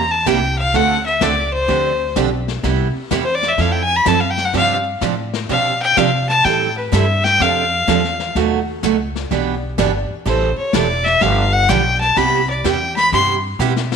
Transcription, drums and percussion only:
0.26 kick, snare, hi-hat pedal
0.74 brush sweep, kick, snare
1.21 kick, snare, hi-hat pedal
1.69 brush sweep, kick, snare
2.16 kick, snare, hi-hat pedal
2.48 snare
2.63 brush sweep, kick, snare
3.11 kick, snare, hi-hat pedal
3.42 snare
3.58 brush sweep, kick, snare
4.06 kick, snare, hi-hat pedal
4.37 snare
4.53 brush sweep, kick, snare
5.01 kick, snare, hi-hat pedal
5.33 snare
5.49 brush sweep, kick, snare
5.97 kick, snare, hi-hat pedal
6.29 snare
6.45 brush sweep, kick, snare
6.92 kick, snare, hi-hat pedal
7.25 snare
7.40 brush sweep, kick, snare
7.88 kick, snare, hi-hat pedal
8.04 snare
8.20 snare
8.35 brush sweep, kick, snare
8.83 kick, snare, hi-hat pedal
9.16 snare
9.31 brush sweep, kick, snare
9.78 kick, snare, hi-hat pedal
10.26 brush sweep, kick, snare
10.73 kick, snare, hi-hat pedal
11.06 snare
11.21 brush sweep, kick, snare
11.69 kick, snare, hi-hat pedal
12.01 snare
12.17 brush sweep, kick, snare
12.64 kick, snare, hi-hat pedal
12.97 snare
13.12 brush sweep, kick, snare
13.60 hi-hat pedal
13.76 snare
13.92 snare

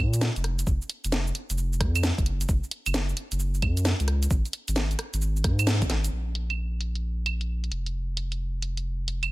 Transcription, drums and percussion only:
0.14 closed hi-hat, cabasa
0.21 snare, cabasa
0.36 closed hi-hat, cabasa
0.44 cross-stick, open hi-hat
0.59 closed hi-hat, cabasa
0.67 kick, cabasa
0.82 cabasa
0.90 open hi-hat
1.04 closed hi-hat, cabasa
1.12 snare, cabasa
1.27 cabasa
1.35 open hi-hat
1.50 closed hi-hat, cabasa
1.58 cabasa
1.73 cabasa
1.81 kick, cross-stick, open hi-hat
1.96 closed hi-hat, cabasa, claves
2.03 snare, cabasa
2.18 kick, closed hi-hat, cabasa
2.26 open hi-hat
2.41 closed hi-hat, cabasa
2.49 kick, cabasa
2.64 cabasa
2.71 open hi-hat
2.86 closed hi-hat, cabasa, claves
2.94 snare, cabasa
3.09 cabasa
3.17 open hi-hat
3.32 closed hi-hat, cabasa
3.40 cabasa
3.54 cabasa
3.62 kick, open hi-hat, claves
3.77 closed hi-hat, cabasa
3.85 snare, cabasa
4.00 closed hi-hat, cabasa
4.08 cross-stick, open hi-hat
4.23 closed hi-hat, cabasa
4.31 kick, cabasa
4.45 closed hi-hat, cabasa
4.53 open hi-hat
4.68 closed hi-hat, cabasa
4.76 snare, cabasa
4.91 closed hi-hat, cabasa
4.99 cross-stick, open hi-hat
5.14 closed hi-hat, cabasa
5.22 cabasa
5.36 cabasa
5.44 kick, cross-stick, open hi-hat
5.59 closed hi-hat, cabasa, claves
5.67 snare, cabasa
5.82 kick, closed hi-hat, cabasa
5.90 snare, open hi-hat
6.04 closed hi-hat, cabasa
6.35 open hi-hat
6.50 closed hi-hat, claves
6.81 open hi-hat
6.95 closed hi-hat
7.26 open hi-hat, claves
7.41 closed hi-hat
7.64 closed hi-hat
7.72 open hi-hat
7.86 closed hi-hat
8.17 open hi-hat
8.32 closed hi-hat
8.62 open hi-hat
8.77 closed hi-hat
9.08 open hi-hat
9.23 closed hi-hat, claves

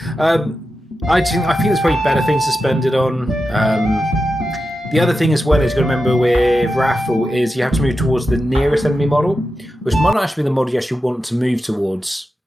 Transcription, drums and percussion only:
0.06 taiko low-mid, taiko mid
0.18 taiko low-mid, taiko mid
0.35 taiko low-mid, taiko mid, taiko high
0.46 taiko high
0.91 taiko high
1.02 taiko, taiko low-mid, taiko mid, taiko high
1.19 taiko low-mid, taiko mid
1.31 taiko low-mid, taiko mid
1.48 taiko high
1.59 taiko low-mid, taiko mid, taiko high
1.87 taiko rim, taiko
2.04 taiko high
2.15 taiko low-mid, taiko mid, taiko high
2.60 taiko low-mid, taiko mid, taiko high
2.72 taiko low-mid, taiko mid, taiko high
3.00 taiko low-mid, taiko mid
3.16 taiko high
3.27 taiko, taiko low-mid, taiko mid, taiko high
3.55 taiko low-mid, taiko mid
3.73 taiko high
3.84 taiko, taiko low-mid, taiko mid, taiko high
4.01 taiko low-mid, taiko mid
4.12 taiko, taiko low-mid, taiko mid
4.29 taiko high
4.40 taiko low-mid, taiko mid, taiko high
4.84 taiko low-mid, taiko mid, taiko high
4.95 taiko low-mid, taiko mid, taiko high
5.13 taiko high
5.24 taiko low-mid, taiko mid
5.41 taiko high
5.51 taiko, taiko low-mid, taiko mid, taiko high
5.79 taiko low-mid, taiko mid
5.96 taiko high
6.07 taiko low-mid, taiko mid, taiko high
6.35 taiko rim, taiko
6.52 taiko high
6.62 taiko low-mid, taiko mid, taiko high
6.79 taiko low-mid, taiko mid
6.90 taiko low-mid, taiko mid
7.06 taiko low-mid, taiko mid, taiko high
7.18 taiko high
7.62 taiko high
7.72 taiko, taiko low-mid, taiko mid, taiko high
8.00 taiko low-mid, taiko mid
8.17 taiko high
8.28 taiko, taiko low-mid, taiko mid, taiko high
8.55 taiko rim, taiko
8.72 taiko high
8.82 taiko low-mid, taiko mid, taiko high
9.00 taiko low-mid, taiko mid
9.11 taiko low-mid, taiko mid
9.27 taiko low-mid, taiko mid, taiko high
9.37 taiko high
9.81 taiko high
9.92 taiko, taiko low-mid, taiko mid, taiko high
10.08 taiko low-mid, taiko mid

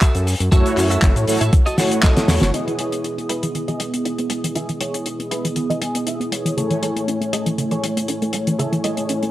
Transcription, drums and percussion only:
0.01 kick, clap, closed hi-hat, shaker
0.15 closed hi-hat, shaker
0.27 open hi-hat, shaker
0.40 closed hi-hat, shaker
0.52 kick, closed hi-hat, shaker
0.66 closed hi-hat, shaker
0.77 clap, open hi-hat, shaker
0.90 closed hi-hat, shaker
1.02 kick, clap, closed hi-hat, shaker
1.16 closed hi-hat, shaker
1.27 open hi-hat, shaker
1.41 closed hi-hat, shaker
1.53 kick, closed hi-hat, shaker
1.67 closed hi-hat, shaker
1.78 snare, open hi-hat, shaker
1.91 closed hi-hat, shaker
2.03 kick, snare, clap, closed hi-hat, shaker
2.17 snare, closed hi-hat, shaker
2.28 snare, open hi-hat, shaker
2.42 snare, closed hi-hat, shaker
2.54 closed hi-hat
2.68 closed hi-hat
2.79 closed hi-hat
2.92 closed hi-hat
3.04 closed hi-hat
3.18 closed hi-hat
3.29 closed hi-hat
3.43 closed hi-hat
3.55 closed hi-hat
3.68 closed hi-hat
3.80 closed hi-hat
3.94 closed hi-hat
4.05 closed hi-hat
4.18 closed hi-hat
4.30 closed hi-hat
4.44 closed hi-hat
4.55 closed hi-hat
4.69 closed hi-hat
4.81 closed hi-hat
4.94 closed hi-hat
5.06 closed hi-hat
5.20 closed hi-hat
5.31 closed hi-hat
5.45 closed hi-hat
5.56 closed hi-hat
5.70 closed hi-hat
5.82 closed hi-hat
5.95 closed hi-hat
6.07 closed hi-hat
6.21 closed hi-hat
6.32 closed hi-hat
6.46 closed hi-hat
6.58 closed hi-hat
6.71 closed hi-hat
6.83 closed hi-hat
6.97 closed hi-hat
7.08 closed hi-hat
7.22 closed hi-hat
7.33 closed hi-hat
7.46 closed hi-hat
7.58 closed hi-hat
7.71 closed hi-hat
7.84 closed hi-hat
7.97 closed hi-hat
8.08 closed hi-hat
8.22 closed hi-hat
8.33 closed hi-hat
8.47 closed hi-hat
8.59 closed hi-hat
8.73 closed hi-hat
8.84 closed hi-hat
8.97 closed hi-hat
9.09 closed hi-hat
9.23 closed hi-hat

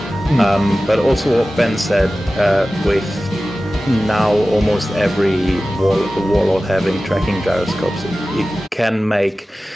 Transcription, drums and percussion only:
0.09 open hi-hat
0.19 snare
0.25 kick, open hi-hat
0.53 open hi-hat
0.69 snare, open hi-hat
0.96 open hi-hat
1.12 kick, open hi-hat
1.40 open hi-hat
1.56 snare, open hi-hat
1.83 open hi-hat
1.99 kick, open hi-hat
2.27 kick, open hi-hat
2.45 snare
2.72 snare
2.81 snare
2.87 kick, open hi-hat
3.14 open hi-hat
3.31 snare, open hi-hat
3.58 open hi-hat
3.74 kick, open hi-hat
4.01 open hi-hat
4.18 snare, open hi-hat
4.33 snare
4.45 open hi-hat
4.61 kick, open hi-hat
4.88 open hi-hat
5.04 snare, open hi-hat
5.31 open hi-hat
5.41 snare
5.48 kick, open hi-hat
5.75 open hi-hat
5.91 snare, open hi-hat
6.18 open hi-hat
6.34 kick, open hi-hat
6.63 open hi-hat
6.79 snare, open hi-hat
7.06 open hi-hat
7.16 snare
7.22 kick, open hi-hat
7.50 open hi-hat
7.66 snare, open hi-hat
7.81 snare
7.93 open hi-hat
8.11 snare
8.38 snare
8.47 snare
8.54 snare

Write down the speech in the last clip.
Um, but also what Ben said uh, with now almost every wall, warlord having tracking gyroscopes, it, it can make